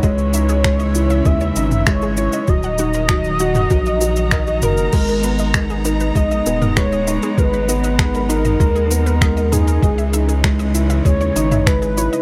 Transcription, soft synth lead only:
\new Staff \with { instrumentName = "Soft synth lead" } { \time 4/4 \key gis \minor \tempo 4 = 98 cis''2 e''4 cis''4 | dis''2.~ dis''8 ais'8~ | ais'4. r8 dis''4 cis''4 | b'4. ais'2 gis'8~ |
gis'4. r8 cis''4 b'4 | }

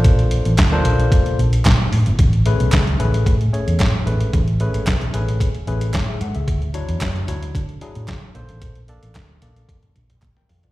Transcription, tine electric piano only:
\new Staff \with { instrumentName = "Tine electric piano" } { \time 4/4 \key a \major \tempo 4 = 112 << { r1 | r1 | r2. <e' cis''>16 <gis' e''>16 <a' fis''>16 <gis' e''>16~ | <gis' e''>16 r2. r8. |
r2. r16 <bes' g''>16 <a' f''>16 <f' d''>16 | } \\ { <bes d' f' a' c''>4 r16 <bes d' f' a' c''>4~ <bes d' f' a' c''>16 r4. | r8 <a cis' gis' b'>8. r16 <a cis' gis' b'>8. r16 <a cis' gis' cis''>8. r16 <a cis' gis' b'>8~ | <a cis' gis' b'>16 r16 <a cis' gis' b'>8. r16 <a cis' gis' b'>8. r16 <a cis' gis' b'>8. r8. | r8 <fis d' e' cis''>8. r16 <fis d' e' cis''>8. r16 <fis d' e' gis'>8. r16 <bes d' a' c''>8~ |
<bes d' a' c''>16 r16 <bes d' a' d''>8. r16 <bes d' a' d''>8. r4. r16 | } >> }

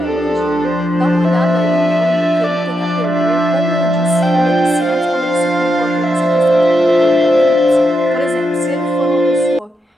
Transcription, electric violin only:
\new Staff \with { instrumentName = "Electric violin" } { \time 4/4 \key d \minor \tempo 4 = 50 a'8 c''8 e''4 d''8 e''4 g''8 | f''4 e''2 r4 | }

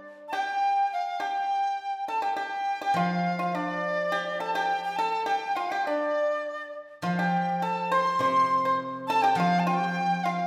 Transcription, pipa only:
\new Staff \with { instrumentName = "Pipa" } { \time 2/4 \tempo 4 = 103 r8 g'4. | g'4. a'16 g'16 | g'8. g'16 f'8. f'16 | d'4 g'8 a'16 g'16~ |
g'8 a'8 g'8 f'16 g'16 | d'4. r8 | f'16 g'8. a'8 c''8 | c''8. c''16 r8 a'16 g'16 |
f'8 g'4 f'8 | }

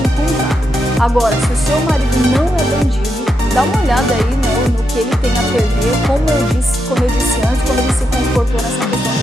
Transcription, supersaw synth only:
\new Staff \with { instrumentName = "Supersaw synth" } { \time 4/4 \key c \dorian \tempo 4 = 130 <c' ees' g' ees'' g''>8. <c' ees' g' ees'' g''>16 r8 <c' ees' g' ees'' g''>8 r8. <c' ees' g' ees'' f''>8. <c' ees' g' ees'' bes''>16 r16 | <bes g' a' d'' g''>8. <bes g' a' d'' g''>16 r8 <bes g' a' d'' g''>8 r4 r16 <bes g' a' d'' bes''>16 <bes g' a' d'' bes''>16 r16 | <a d' fis' d'' fis''>8. <a d' fis' d'' fis''>16 r8 <a d' fis' d'' fis''>8 r4 r16 <a d' fis' d'' fis''>16 <a d' fis' d'' fis''>16 r16 | <bes d' f' d'' f''>8. <bes d' f' d'' f''>16 r8 <bes d' f' d'' f''>8 r4 r16 <bes d' f' d'' bes''>16 <bes d' f' d'' bes''>16 r16 |
<c' ees' g' ees'' g''>8. <c' ees' g' ees'' g''>16 r8 <c' ees' g' ees'' g''>8 r4 r16 <c' ees' g' ees'' bes''>16 <c' ees' g' ees'' bes''>16 r16 | }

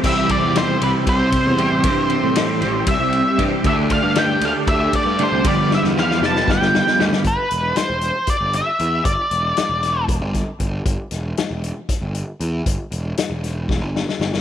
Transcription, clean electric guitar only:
\new Staff \with { instrumentName = "Clean electric guitar" } { \time 7/8 \key g \mixolydian \tempo 4 = 116 <c e g c' g'>8 <g c' g'>8 <e g c' g'>8 <g c' g'>4. <c e g c' g'>8 | <c e g c' g'>8 <g c' g'>8 <e g c' g'>8 <g c' g'>4. <c e g c' g'>8 | <d a d' g'>8 <a d' g'>8 <d a d' g'>8 <a d' g'>4. <d a d' g'>8 | <g, d f g b g'>8 <f g b g'>8 <f g b g'>8 <f g b g'>4. <g, d f g b g'>8 |
\key e \minor r2. r8 | r2. r8 | r2. r8 | r2. r8 | }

